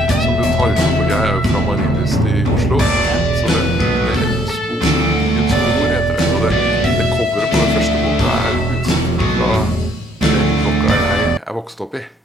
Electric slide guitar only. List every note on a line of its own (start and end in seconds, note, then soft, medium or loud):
0.12 2.09 E5 loud
2.81 3.45 D5 medium
3.49 4.13 B4 medium
4.17 4.48 A4 medium
4.50 5.47 A4 medium
5.52 6.49 D5 medium
6.52 6.84 D5 medium
6.84 8.83 E5 medium
10.90 11.37 D5 loud